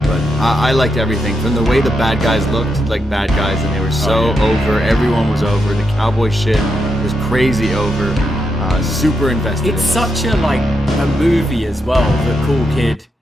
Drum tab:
CC |--------|x-------|--------|
HH |o-o-o-o-|--o-o-o-|o-o-o-o-|
SD |----o---|----o---|----o---|
BD |o--o--o-|oo--o--o|o--o--o-|